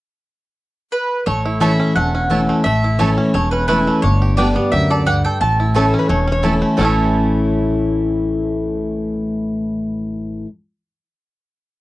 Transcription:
0.92 1.26 B4 medium
1.26 1.78 A1 medium
1.26 1.93 A2 medium
1.26 1.97 A3 medium
1.26 1.59 C#5 medium
1.46 2.31 E4 medium
1.60 1.94 E3 loud
1.60 1.70 A3 medium
1.60 1.94 A3 medium
1.60 1.95 C#4 medium
1.60 1.70 E4 loud
1.60 1.95 E4 loud
1.60 2.10 A4 medium
1.60 1.71 C#5 loud
1.60 1.94 E5 medium
1.60 1.71 A5 loud
1.80 2.13 C#4 medium
1.96 2.47 E1 medium
1.96 2.62 E2 medium
1.96 2.46 A3 medium
1.96 2.63 F#5 medium
2.15 2.62 C#4 medium
2.30 2.63 E3 medium
2.30 2.39 A3 medium
2.30 2.64 A3 medium
2.30 2.64 C#4 medium
2.30 2.40 E4 medium
2.30 2.80 E4 medium
2.30 2.64 E4 medium
2.30 2.40 C#5 medium
2.30 2.40 A5 loud
2.49 2.65 A3 medium
2.64 3.17 A1 medium
2.64 3.31 A2 medium
2.64 3.15 A3 medium
2.64 3.00 E5 medium
2.84 3.32 E4 medium
2.99 3.32 E3 medium
2.99 3.09 A3 medium
2.99 3.33 A3 medium
2.99 3.33 C#4 loud
2.99 3.09 E4 medium
2.99 3.34 E4 medium
2.99 3.49 A4 medium
2.99 3.33 C#5 medium
2.99 3.09 C#5 medium
2.99 3.09 A5 loud
3.18 3.51 C#4 medium
3.34 3.86 E1 medium
3.34 4.00 E2 medium
3.34 3.84 A3 medium
3.34 3.51 C#5 medium
3.51 4.00 C#4 medium
3.51 3.67 B4 medium
3.68 4.02 E3 medium
3.68 3.78 A3 medium
3.68 4.02 A3 medium
3.68 4.02 C#4 medium
3.68 3.78 E4 medium
3.68 4.04 E4 medium
3.68 4.03 E4 medium
3.68 4.01 B4 medium
3.68 3.78 C#5 medium
3.68 3.78 A5 medium
3.87 4.04 A3 medium
4.02 4.55 G1 loud
4.02 4.69 G2 medium
4.02 4.37 D4 medium
4.02 4.35 C#5 loud
4.22 4.69 G4 medium
4.37 4.55 D3 medium
4.37 4.55 G3 medium
4.37 4.47 B3 medium
4.37 4.56 B3 loud
4.37 4.87 D4 medium
4.37 4.47 G4 loud
4.37 4.55 G4 loud
4.37 4.73 D5 medium
4.37 4.47 D5 loud
4.37 4.48 G5 loud
4.56 5.04 B3 medium
4.56 4.73 B3 soft
4.56 4.72 G4 medium
4.72 5.23 D2 medium
4.72 5.05 F#2 medium
4.72 5.06 G4 medium
4.72 4.91 E5 loud
4.90 5.24 A4 medium
4.90 5.06 D5 medium
5.06 5.40 G2 medium
5.06 5.16 B3 medium
5.06 5.16 G4 medium
5.06 5.42 G4 medium
5.06 5.16 D5 medium
5.06 5.24 F#5 loud
5.06 5.16 G5 medium
5.25 5.42 A4 medium
5.25 5.40 G5 medium
5.41 5.92 A1 loud
5.41 6.07 A2 medium
5.41 5.90 A3 medium
5.41 6.40 A5 loud
5.60 6.07 E4 medium
5.74 6.08 E3 medium
5.74 5.84 A3 medium
5.74 6.09 A3 loud
5.74 6.09 C#4 loud
5.74 5.84 E4 medium
5.74 6.10 E4 loud
5.74 5.98 A4 medium
5.74 6.25 A4 medium
5.74 5.85 C#5 loud
5.74 5.85 A5 loud
5.94 6.26 C#4 medium
5.99 6.09 B4 medium
6.09 6.61 E1 medium
6.09 6.76 E2 medium
6.09 6.59 A3 medium
6.09 6.31 C#5 loud
6.28 6.75 C#4 medium
6.32 6.44 C#5 loud
6.43 6.77 E3 medium
6.43 6.53 A3 medium
6.43 6.77 A3 medium
6.43 6.77 C#4 medium
6.43 6.53 E4 medium
6.43 6.78 E4 medium
6.43 6.76 A4 medium
6.43 6.53 C#5 medium
6.43 6.53 A5 medium
6.62 6.78 A3 medium
6.77 10.42 A1 medium
6.77 10.46 A2 medium
6.77 10.47 E3 medium
6.77 10.45 A3 medium
6.77 10.43 A3 medium
6.77 10.47 A3 medium
6.77 10.48 C#4 medium
6.77 10.45 C#4 medium
6.77 10.45 E4 medium
6.77 10.42 C#5 medium
6.77 10.46 C#5 medium
6.77 10.47 A5 medium
6.81 10.49 E4 medium
6.81 10.47 E4 medium
6.81 10.49 A4 medium

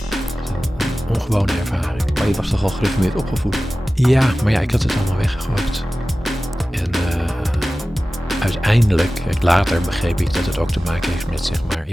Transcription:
0.00 1.13 E1 loud
0.12 snare loud
0.12 closed hi-hat medium
0.21 cabasa soft
0.30 closed hi-hat loud
0.30 cabasa medium
0.38 cross-stick soft
0.47 closed hi-hat medium
0.55 cross-stick soft
0.64 kick loud
0.64 closed hi-hat loud
0.64 cabasa medium
0.81 snare loud
0.81 closed hi-hat medium
0.89 cabasa soft
0.98 closed hi-hat loud
0.98 cabasa medium
1.15 1.99 B1 loud
1.15 kick loud
1.15 closed hi-hat medium
1.32 closed hi-hat medium
1.32 cabasa medium
1.40 kick medium
1.49 snare loud
1.49 closed hi-hat medium
1.57 cabasa soft
1.66 closed hi-hat medium
1.66 cabasa medium
1.74 cross-stick soft
1.83 closed hi-hat medium
2.00 2.33 D2 loud
2.00 kick loud
2.00 closed hi-hat loud
2.00 cabasa medium
2.08 kick loud
2.08 cross-stick soft
2.17 snare loud
2.17 closed hi-hat medium
2.26 cabasa soft
2.34 2.50 E1 loud
2.34 closed hi-hat medium
2.34 cabasa medium
2.51 3.86 E1 loud
2.51 kick loud
2.51 closed hi-hat medium
2.68 closed hi-hat medium
2.68 cabasa medium
2.85 snare loud
2.85 closed hi-hat medium
2.94 cabasa soft
3.02 closed hi-hat medium
3.02 cabasa medium
3.11 cross-stick soft
3.19 closed hi-hat medium
3.28 cross-stick soft
3.36 kick loud
3.36 closed hi-hat medium
3.36 cabasa medium
3.53 snare loud
3.53 closed hi-hat medium
3.62 cabasa soft
3.70 closed hi-hat medium
3.70 cabasa medium
3.87 kick loud
3.87 closed hi-hat medium
4.05 4.88 D2 loud
4.05 closed hi-hat medium
4.05 cabasa medium
4.13 kick medium
4.22 snare loud
4.22 closed hi-hat medium
4.30 cabasa soft
4.39 closed hi-hat medium
4.39 cabasa medium
4.47 cross-stick soft
4.56 closed hi-hat medium
4.73 kick loud
4.73 closed hi-hat medium
4.73 cabasa medium
4.81 kick loud
4.81 cross-stick soft
4.90 5.23 E1 loud
4.90 snare loud
4.90 closed hi-hat medium
4.98 cabasa soft
5.07 closed hi-hat medium
5.07 cabasa medium
5.24 6.59 E1 loud
5.24 kick loud
5.24 closed hi-hat medium
5.41 closed hi-hat medium
5.41 cabasa medium
5.58 snare loud
5.58 closed hi-hat medium
5.67 cabasa soft
5.75 closed hi-hat medium
5.75 cabasa medium
5.83 cross-stick soft
5.92 closed hi-hat medium
6.01 cross-stick soft
6.09 kick loud
6.09 closed hi-hat medium
6.09 cabasa medium
6.26 snare loud
6.26 closed hi-hat medium
6.35 cabasa soft
6.43 closed hi-hat medium
6.43 cabasa medium
6.60 7.44 B1 loud
6.60 kick loud
6.60 closed hi-hat medium
6.77 closed hi-hat medium
6.77 cabasa medium
6.86 kick medium
6.94 snare loud
6.94 closed hi-hat medium
7.03 cabasa soft
7.11 closed hi-hat medium
7.11 cabasa medium
7.20 cross-stick soft
7.28 closed hi-hat medium
7.45 7.78 D2 loud
7.45 kick loud
7.45 closed hi-hat medium
7.45 cabasa medium
7.54 kick loud
7.54 cross-stick soft
7.62 snare loud
7.62 closed hi-hat medium
7.71 cabasa soft
7.79 7.95 E1 loud
7.79 closed hi-hat medium
7.79 cabasa medium
7.97 9.32 E1 loud
7.97 kick loud
7.97 closed hi-hat medium
8.14 closed hi-hat loud
8.14 cabasa medium
8.31 snare loud
8.31 closed hi-hat medium
8.39 cabasa soft
8.48 closed hi-hat loud
8.48 cabasa medium
8.56 cross-stick soft
8.65 closed hi-hat medium
8.73 cross-stick soft
8.82 kick loud
8.82 closed hi-hat loud
8.82 cabasa medium
8.99 snare loud
8.99 closed hi-hat medium
9.07 cabasa soft
9.16 closed hi-hat medium
9.16 cabasa medium
9.33 9.83 G1 loud
9.33 kick loud
9.33 closed hi-hat medium
9.41 cabasa soft
9.50 closed hi-hat loud
9.50 cabasa medium
9.59 kick medium
9.67 snare loud
9.67 closed hi-hat medium
9.76 cabasa soft
9.84 10.68 G1 loud
9.84 closed hi-hat loud
9.84 cabasa medium
9.93 cross-stick soft
10.01 closed hi-hat medium
10.10 cabasa soft
10.18 kick loud
10.18 closed hi-hat loud
10.18 cabasa medium
10.27 kick loud
10.27 cross-stick soft
10.35 snare loud
10.35 closed hi-hat medium
10.44 cabasa soft
10.52 closed hi-hat loud
10.52 cabasa medium
10.69 11.75 E1 loud
10.69 kick loud
10.69 closed hi-hat medium
10.69 ride medium
10.86 closed hi-hat loud
10.86 ride medium
10.86 cabasa medium
11.03 snare loud
11.03 closed hi-hat medium
11.03 ride medium
11.12 cabasa soft
11.20 closed hi-hat loud
11.20 ride medium
11.20 cabasa medium
11.29 cross-stick soft
11.37 closed hi-hat medium
11.37 ride medium
11.46 cross-stick soft
11.54 kick loud
11.54 closed hi-hat loud
11.54 ride medium
11.54 cabasa medium
11.72 snare loud
11.72 closed hi-hat medium
11.72 ride medium

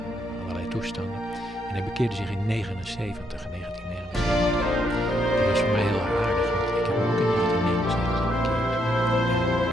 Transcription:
0.00 3.90 A#1 soft
0.00 3.75 A#2 soft
0.00 1.72 F3 soft
0.00 3.11 A#3 medium
0.00 3.80 D4 soft
0.00 3.84 F4 soft
0.00 3.89 A#4 soft
0.00 3.11 A#4 medium
0.00 0.98 D5 soft
0.00 3.15 A#5 medium
1.11 2.10 G5 medium
2.15 3.16 F5 medium
3.17 4.15 D#5 medium
4.14 4.97 A#1 medium
4.14 4.96 A#2 medium
4.14 7.83 A#2 medium
4.14 4.36 D3 medium
4.14 5.09 F3 medium
4.14 4.57 D4 loud
4.14 4.36 F4 medium
4.14 4.58 F4 medium
4.14 4.57 D5 loud
4.14 4.63 D5 medium
4.14 4.58 D5 loud
4.14 5.11 F5 medium
4.14 6.03 A#5 medium
4.14 concert bass drum medium
4.14 crash medium
4.37 4.61 F3 medium
4.37 7.13 F3 medium
4.37 4.61 D4 medium
4.61 4.84 D3 medium
4.61 4.84 C4 loud
4.61 6.89 D4 medium
4.61 4.84 D#4 loud
4.61 4.84 F4 medium
4.61 4.84 C5 medium
4.61 4.88 C5 medium
4.84 5.08 F3 medium
4.84 5.07 A#3 medium
4.84 5.08 D4 medium
4.84 7.88 F4 medium
4.84 5.07 A#4 medium
4.84 5.08 A#4 medium
4.84 5.09 A#4 medium
5.07 5.90 A#1 medium
5.07 5.89 A#2 medium
5.07 5.30 D3 medium
5.07 6.01 G3 medium
5.07 5.77 C4 loud
5.07 5.77 D#4 loud
5.07 5.30 F4 medium
5.07 6.67 A#4 medium
5.07 5.77 C5 medium
5.07 5.77 C5 loud
5.07 5.80 C5 loud
5.07 6.90 D5 medium
5.31 5.55 F3 medium
5.31 5.54 D4 medium
5.31 7.87 D5 medium
5.55 5.78 D3 medium
5.55 5.78 F4 medium
5.55 5.99 F5 medium
5.77 6.01 F3 medium
5.77 6.00 A3 medium
5.77 6.00 C4 medium
5.77 6.00 D4 medium
5.77 6.00 A4 medium
5.77 6.02 A4 medium
5.77 6.22 A#5 medium
5.99 6.79 A#1 medium
5.99 6.79 A#2 medium
5.99 6.21 D3 medium
5.99 6.46 F3 medium
5.99 6.89 A#3 medium
5.99 6.89 D4 medium
5.99 6.22 F4 medium
5.99 6.89 A#4 loud
5.99 6.88 A#4 medium
5.99 6.92 A#4 medium
5.99 6.44 F5 medium
5.99 6.90 D6 medium
6.22 6.45 F3 medium
6.22 6.45 D4 medium
6.22 9.71 A#5 medium
6.45 6.67 D3 medium
6.45 6.93 D3 medium
6.45 6.67 F4 medium
6.45 7.88 F5 medium
6.68 6.90 F3 medium
6.68 6.90 D4 medium
6.68 9.71 A#4 medium
6.89 7.72 A#1 medium
6.89 7.72 A#2 medium
6.89 7.11 D3 medium
6.89 7.38 G3 medium
6.89 7.83 A3 medium
6.89 7.84 C4 medium
6.89 7.36 D4 medium
6.89 7.11 F4 medium
6.89 7.86 A4 medium
6.89 7.84 A4 loud
6.89 7.84 A4 medium
6.89 7.87 D5 medium
6.89 7.87 D6 medium
7.13 7.36 F3 medium
7.13 7.60 F3 medium
7.13 7.36 D4 medium
7.35 7.59 D3 medium
7.35 7.84 F3 medium
7.35 7.88 D4 medium
7.35 7.59 F4 medium
7.59 7.83 F3 medium
7.59 7.88 F3 medium
7.59 7.83 D4 medium
7.83 8.67 A#1 medium
7.83 8.67 A#2 medium
7.83 9.71 A#2 medium
7.83 8.05 E3 medium
7.83 8.76 E3 medium
7.83 8.32 G3 medium
7.83 8.31 A#3 medium
7.83 8.06 E4 medium
7.83 8.31 G4 loud
7.83 8.31 G4 medium
7.83 8.33 G4 medium
7.83 9.66 E5 medium
7.83 8.81 C6 medium
8.07 8.31 G3 medium
8.07 9.71 A#3 soft
8.07 8.31 G4 medium
8.31 8.55 E3 medium
8.31 9.71 C4 medium
8.31 9.71 E4 medium
8.31 8.55 E4 medium
8.31 9.71 E4 medium
8.31 9.71 C5 loud
8.31 9.71 C5 medium
8.54 8.77 G3 medium
8.54 8.77 G4 medium
8.54 9.71 G4 medium
8.76 9.56 A#1 medium
8.76 9.56 A#2 medium
8.76 8.98 E3 medium
8.76 9.24 E3 medium
8.76 8.98 E4 medium
8.76 9.71 C5 medium
8.76 9.69 A5 medium
8.99 9.22 G3 medium
8.99 9.22 G4 medium
8.99 9.71 E5 medium
9.22 9.44 E3 medium
9.22 9.66 F3 medium
9.22 9.44 E4 medium
9.22 9.66 G5 medium
9.43 9.66 G3 medium
9.43 9.66 G4 medium
9.43 9.71 C6 medium
9.65 9.71 A#1 medium
9.65 9.71 A#2 medium
9.65 9.71 E3 medium
9.65 9.71 G3 medium
9.65 9.71 E4 medium
9.65 9.71 E5 medium
9.65 9.71 G5 medium

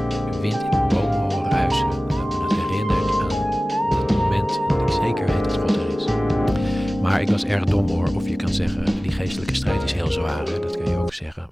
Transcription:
0.00 0.36 A#1 loud
0.00 0.51 D3 medium
0.00 0.51 G#3 medium
0.00 0.51 A#3 medium
0.00 0.51 C4 medium
0.00 0.52 G4 loud
0.11 closed hi-hat medium
0.33 closed hi-hat soft
0.51 0.95 G5 loud
0.51 closed hi-hat medium
0.72 0.91 C2 medium
0.72 1.28 D3 medium
0.72 1.28 G#3 medium
0.72 1.29 A#3 medium
0.72 1.29 C4 medium
0.72 1.29 G4 medium
0.72 kick medium
0.72 closed hi-hat medium
0.90 1.23 A#1 medium
0.90 1.35 F5 loud
0.90 snare loud
0.90 closed hi-hat medium
1.12 closed hi-hat soft
1.30 1.71 G5 medium
1.30 closed hi-hat medium
1.51 2.86 C2 medium
1.51 2.66 D3 medium
1.51 2.66 G#3 medium
1.51 2.66 A#3 medium
1.51 2.66 C4 medium
1.51 2.66 G4 medium
1.51 kick medium
1.51 closed hi-hat medium
1.70 1.85 A#5 loud
1.70 closed hi-hat medium
1.91 closed hi-hat soft
2.10 3.33 C6 loud
2.10 kick medium
2.10 closed hi-hat medium
2.31 closed hi-hat medium
2.51 snare loud
2.51 closed hi-hat loud
2.72 closed hi-hat soft
2.89 3.55 G#1 medium
2.89 3.69 D3 medium
2.89 3.70 G3 medium
2.89 3.69 G#3 medium
2.89 3.70 A#3 medium
2.89 3.70 C4 medium
2.89 kick loud
2.89 snare soft
2.89 open hi-hat medium
3.12 closed hi-hat medium
3.30 3.70 G#5 loud
3.30 closed hi-hat medium
3.52 closed hi-hat soft
3.70 5.22 A#5 loud
3.70 closed hi-hat medium
3.91 4.06 C2 medium
3.91 4.47 D3 medium
3.91 4.47 G#3 medium
3.91 4.47 A#3 medium
3.91 4.47 C4 medium
3.91 4.47 G4 medium
3.91 snare soft
3.91 closed hi-hat medium
4.09 4.41 A#1 medium
4.09 snare loud
4.09 closed hi-hat medium
4.49 closed hi-hat medium
4.70 4.85 C2 medium
4.70 5.13 D3 medium
4.70 5.13 G#3 medium
4.70 5.13 A#3 medium
4.70 5.13 C4 medium
4.70 5.13 F4 medium
4.70 kick loud
4.70 closed hi-hat medium
4.88 kick loud
4.88 closed hi-hat medium
5.22 6.06 G#5 loud
5.28 5.61 G#1 medium
5.28 5.87 D3 medium
5.28 5.87 G#3 medium
5.28 5.87 A#3 medium
5.28 5.87 C4 medium
5.28 5.88 G4 loud
5.28 kick medium
5.28 closed hi-hat medium
5.49 closed hi-hat soft
5.68 snare loud
5.68 closed hi-hat loud
5.90 closed hi-hat soft
6.07 6.41 A1 medium
6.07 6.37 D3 medium
6.07 6.37 G#3 medium
6.07 6.38 A#3 medium
6.07 6.37 C4 medium
6.07 6.38 G4 medium
6.07 closed hi-hat medium
6.30 kick medium
6.30 closed hi-hat medium
6.47 6.98 G#1 medium
6.47 7.66 G3 soft
6.47 7.67 A#3 soft
6.47 7.67 C4 soft
6.47 7.67 D4 soft
6.47 kick loud
6.47 closed hi-hat medium
6.70 closed hi-hat soft
6.88 closed hi-hat medium
7.09 muted fingered electric bass stroke soft
7.09 snare soft
7.09 closed hi-hat soft
7.27 snare loud
7.27 closed hi-hat medium
7.49 muted fingered electric bass stroke soft
7.49 closed hi-hat soft
7.67 8.00 F1 medium
7.67 8.04 G3 soft
7.67 8.04 A#3 soft
7.67 8.04 C4 soft
7.67 8.04 D4 soft
7.67 kick medium
7.67 closed hi-hat medium
7.88 closed hi-hat soft
8.07 kick medium
8.07 closed hi-hat medium
8.28 muted fingered electric bass stroke soft
8.28 closed hi-hat soft
8.47 9.12 G1 medium
8.47 closed hi-hat medium
8.67 closed hi-hat soft
8.87 snare loud
8.87 closed hi-hat medium
9.08 kick medium
9.08 closed hi-hat soft
9.26 muted fingered electric bass stroke soft
9.26 snare soft
9.26 open hi-hat medium
9.48 9.63 C2 medium
9.48 closed hi-hat soft
9.66 10.17 C#2 medium
9.66 10.10 F3 medium
9.66 10.10 G#3 medium
9.66 10.10 C4 medium
9.66 10.11 C#4 medium
9.66 10.11 G#4 medium
9.66 9.84 A#4 loud
9.66 kick medium
9.66 crash medium
9.88 closed hi-hat soft
10.06 10.44 A#4 medium
10.06 kick medium
10.06 closed hi-hat medium
10.27 10.71 F3 medium
10.27 10.71 G#3 medium
10.27 10.71 C4 medium
10.27 10.72 C#4 medium
10.27 10.72 G#4 medium
10.27 closed hi-hat soft
10.42 10.51 G4 medium
10.47 11.10 G#4 loud
10.47 cross-stick medium
10.47 closed hi-hat medium
10.68 closed hi-hat soft
10.86 11.10 F2 medium
10.86 11.10 F3 medium
10.86 11.10 G#3 soft
10.86 11.10 C4 medium
10.86 11.10 C#4 soft
10.86 11.10 G#4 medium
10.86 kick medium
10.86 closed hi-hat medium

